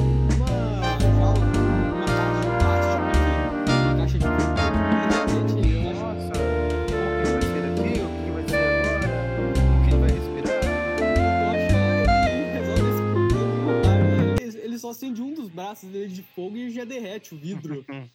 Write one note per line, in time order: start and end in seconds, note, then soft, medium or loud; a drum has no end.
0.00 0.45 C2 loud
0.00 0.31 F3 medium
0.00 0.22 G#3 medium
0.00 0.22 A#3 medium
0.00 0.22 C4 medium
0.00 0.22 D#4 medium
0.00 0.31 D#4 medium
0.00 0.23 G4 medium
0.00 0.32 G#4 medium
0.00 0.32 A#4 medium
0.29 snare medium
0.47 0.99 A#1 medium
0.47 0.84 A#2 medium
0.47 0.85 G#3 medium
0.47 0.85 D4 medium
0.47 0.86 G4 medium
0.47 kick soft
0.47 ride medium
0.82 0.95 G#4 medium
0.82 0.94 C5 medium
0.82 0.94 D5 medium
0.82 0.94 G5 loud
1.00 1.52 G#1 medium
1.00 1.38 A#2 medium
1.00 1.34 D3 medium
1.00 1.34 F3 medium
1.00 1.38 G#3 medium
1.00 1.34 G#3 medium
1.00 1.34 C4 medium
1.00 1.38 D4 medium
1.00 1.39 G4 medium
1.00 kick soft
1.00 hi-hat pedal medium
1.00 ride medium
1.35 1.89 F3 medium
1.35 1.89 G3 medium
1.35 1.89 A#3 medium
1.35 1.90 D4 loud
1.35 ride medium
1.53 1.87 G1 medium
1.53 1.91 D#3 medium
1.53 1.92 G3 soft
1.53 2.36 A#3 medium
1.53 1.92 D4 soft
1.53 2.36 D#4 medium
1.53 2.36 F4 medium
1.53 1.93 F4 medium
1.53 2.36 G4 medium
1.53 2.36 D5 medium
1.53 kick soft
1.53 ride medium
1.90 2.43 F3 medium
1.90 2.42 G3 medium
1.90 2.42 A#3 medium
1.90 2.43 D#4 loud
1.90 muted upright bass stroke soft
2.07 2.59 A#1 medium
2.07 2.45 D#3 medium
2.07 2.45 G3 medium
2.07 2.45 D4 medium
2.07 2.46 F4 medium
2.07 2.31 G4 medium
2.07 2.31 D5 medium
2.07 2.31 D#5 medium
2.07 2.31 F5 medium
2.07 kick soft
2.07 hi-hat pedal medium
2.07 ride medium
2.42 2.95 G3 loud
2.42 2.95 A#3 loud
2.42 2.96 D4 loud
2.42 2.96 F4 loud
2.42 ride medium
2.59 3.12 F2 medium
2.59 2.97 D#3 medium
2.59 2.98 G3 medium
2.59 2.98 D4 medium
2.59 2.99 F4 medium
2.59 kick soft
2.59 ride medium
2.96 3.49 F3 medium
2.96 3.49 G3 loud
2.96 3.49 A#3 medium
2.96 3.50 D#4 loud
3.13 3.47 D2 medium
3.13 3.52 D#3 medium
3.13 3.52 G3 medium
3.13 3.52 D4 medium
3.13 3.53 F4 medium
3.13 kick soft
3.13 hi-hat pedal medium
3.13 ride medium
3.49 4.03 D#3 medium
3.49 4.03 G3 medium
3.49 4.03 A#3 medium
3.49 4.03 D4 medium
3.49 muted upright bass stroke soft
3.66 4.19 C2 medium
3.66 4.05 C3 soft
3.66 4.05 F3 medium
3.66 4.00 A#3 medium
3.66 4.06 A#3 soft
3.66 4.00 D4 medium
3.66 4.00 D#4 medium
3.66 4.00 F4 medium
3.66 4.00 G4 medium
3.66 3.91 A#4 medium
3.66 3.91 D5 medium
3.66 3.91 D#5 medium
3.66 3.91 F5 loud
3.66 kick soft
3.66 ride medium
3.71 4.06 D#4 medium
4.20 4.72 D#2 loud
4.20 4.58 C3 medium
4.20 4.58 F3 medium
4.20 4.54 A#3 medium
4.20 4.59 A#3 medium
4.20 4.54 D4 medium
4.20 4.54 D#4 medium
4.20 4.59 D#4 medium
4.20 4.54 F4 loud
4.20 hi-hat pedal medium
4.38 snare medium
4.56 5.59 G#3 medium
4.56 5.59 A3 loud
4.56 5.60 C#4 loud
4.56 5.59 D#4 loud
4.56 4.69 A4 medium
4.56 4.68 C#5 medium
4.56 4.69 D#5 medium
4.56 4.69 F5 medium
4.56 floor tom medium
4.74 5.11 F2 medium
4.74 5.07 F2 medium
4.74 5.12 D#3 medium
4.74 5.13 A3 medium
4.74 5.13 C#4 medium
4.74 high tom medium
4.92 high tom medium
5.09 5.22 A4 medium
5.09 5.22 C#5 medium
5.09 5.22 D#5 medium
5.09 5.22 F5 medium
5.09 muted upright bass stroke soft
5.09 snare medium
5.27 5.65 F2 medium
5.27 5.79 A2 medium
5.27 5.65 D#3 medium
5.27 5.60 A3 medium
5.27 5.66 A3 medium
5.27 5.60 C#4 soft
5.27 5.66 C#4 medium
5.27 5.60 D#4 soft
5.27 5.60 F4 soft
5.27 5.61 G#4 medium
5.27 snare medium
5.27 hi-hat pedal medium
5.63 kick medium
5.63 crash medium
5.80 6.33 F2 medium
5.80 6.18 A#2 soft
5.80 7.93 D3 medium
5.80 6.19 F3 medium
5.80 7.94 F3 medium
5.80 6.19 A3 medium
5.80 8.99 A#3 medium
5.80 6.20 D4 medium
5.80 7.93 F4 medium
5.80 kick soft
6.34 6.86 D#2 medium
6.34 6.72 A#2 medium
6.34 6.73 F3 medium
6.34 6.73 A3 medium
6.34 6.73 D4 medium
6.34 kick soft
6.34 hi-hat pedal medium
6.34 ride medium
6.38 6.94 A#4 medium
6.70 ride soft
6.88 7.40 D2 medium
6.88 7.26 A#2 soft
6.88 7.27 F3 medium
6.88 7.27 A3 medium
6.88 kick soft
6.88 ride medium
6.92 7.27 D4 medium
6.92 7.80 A4 medium
7.24 7.40 A#3 medium
7.24 7.40 C4 medium
7.24 7.40 D4 medium
7.24 7.41 F4 medium
7.24 7.41 A4 medium
7.24 snare medium
7.41 7.93 F2 medium
7.41 7.79 A#2 medium
7.41 7.80 F3 medium
7.41 7.80 A3 medium
7.41 7.80 D4 medium
7.41 kick soft
7.41 hi-hat pedal medium
7.41 ride medium
7.77 7.93 G3 medium
7.77 7.94 A#3 medium
7.77 7.94 D4 medium
7.77 7.94 E4 medium
7.77 7.94 A#4 medium
7.77 ride soft
7.94 8.47 E2 medium
7.94 9.01 D3 medium
7.94 8.32 E3 medium
7.94 10.07 G3 medium
7.94 8.33 A#3 soft
7.94 8.34 D4 medium
7.94 9.01 E4 medium
7.94 8.34 G4 medium
7.94 kick soft
7.94 ride medium
8.48 9.00 D2 medium
8.48 8.86 E3 medium
8.48 8.86 A#3 medium
8.48 8.87 D4 medium
8.48 8.87 G4 medium
8.48 kick soft
8.48 hi-hat pedal medium
8.48 ride medium
8.53 9.08 D5 medium
8.84 snare soft
8.84 ride soft
9.01 9.54 A#1 medium
9.01 9.40 D#3 medium
9.01 10.07 C4 medium
9.01 9.40 C#4 medium
9.01 10.09 C#4 medium
9.01 13.14 F4 medium
9.01 9.41 G4 medium
9.01 9.41 C5 medium
9.01 kick soft
9.01 ride medium
9.06 9.93 C5 medium
9.37 9.53 G3 medium
9.37 9.54 C4 medium
9.37 9.54 C#4 medium
9.37 9.54 F4 medium
9.37 9.54 A#4 medium
9.55 10.07 C2 medium
9.55 9.94 D#3 medium
9.55 9.94 C#4 medium
9.55 9.94 G4 medium
9.55 9.95 C5 medium
9.55 kick soft
9.55 hi-hat pedal medium
9.55 ride medium
9.91 10.07 A3 medium
9.91 10.07 C4 medium
9.91 10.07 D4 medium
9.91 10.07 F4 medium
9.91 10.08 A4 medium
9.91 ride soft
10.07 10.42 D2 medium
10.07 12.21 D3 medium
10.07 10.46 D3 medium
10.07 12.20 A3 medium
10.07 14.33 C4 medium
10.07 10.47 C4 medium
10.07 10.48 F4 medium
10.07 kick soft
10.07 ride medium
10.12 10.48 A4 medium
10.44 muted upright bass stroke soft
10.44 snare medium
10.48 10.68 C5 medium
10.62 11.14 D#2 medium
10.62 11.00 D3 medium
10.62 11.00 C4 medium
10.62 11.01 F4 medium
10.62 11.01 A4 medium
10.62 kick soft
10.62 hi-hat pedal medium
10.62 ride medium
10.67 11.01 D5 medium
10.97 11.66 A3 medium
10.97 11.66 C4 medium
10.97 11.66 D4 medium
10.97 11.66 F4 medium
10.97 11.66 A4 medium
10.97 ride medium
11.01 11.22 E5 medium
11.15 11.68 F2 medium
11.15 11.54 D3 soft
11.15 11.54 C4 medium
11.15 11.55 F4 medium
11.15 kick soft
11.15 ride medium
11.19 11.55 A4 medium
11.19 11.53 F5 loud
11.53 11.75 D#5 medium
11.69 12.21 G2 medium
11.69 12.07 D3 medium
11.69 12.07 C4 medium
11.69 12.08 F4 medium
11.69 12.08 A4 medium
11.69 kick soft
11.69 hi-hat pedal medium
11.69 ride medium
11.74 12.07 D5 medium
12.04 12.28 F5 loud
12.04 kick medium
12.04 ride soft
12.22 12.75 F2 medium
12.22 13.14 D#3 medium
12.22 12.60 F3 soft
12.22 13.14 G#3 medium
12.22 12.61 C4 medium
12.22 12.62 D#4 medium
12.22 12.62 G#4 soft
12.22 kick soft
12.22 ride medium
12.27 12.61 D#5 medium
12.60 12.82 C5 medium
12.76 13.28 G#2 loud
12.76 13.14 F3 medium
12.76 13.15 C4 medium
12.76 13.15 D#4 medium
12.76 13.15 G#4 medium
12.76 kick soft
12.76 hi-hat pedal medium
12.76 ride medium
12.81 13.14 G#4 medium
13.15 13.36 F4 medium
13.29 13.67 A#2 medium
13.29 13.82 A#2 medium
13.29 14.36 D3 medium
13.29 13.68 G#3 medium
13.29 14.37 A#3 medium
13.29 13.69 D4 medium
13.29 14.35 F4 medium
13.29 13.69 G4 medium
13.29 kick soft
13.29 ride medium
13.34 13.67 G4 medium
13.66 14.34 C4 medium
13.66 14.34 D4 medium
13.66 14.34 F4 medium
13.66 14.34 G4 medium
13.66 14.34 G#4 medium
13.66 13.89 A#4 medium
13.83 14.36 G2 medium
13.83 14.21 A#2 medium
13.83 14.21 G#3 medium
13.83 14.22 D4 medium
13.83 14.22 G4 medium
13.83 hi-hat pedal medium
13.83 mid tom soft
13.88 14.23 C5 medium
14.01 mid tom medium
14.18 14.38 A#4 medium
14.18 mid tom medium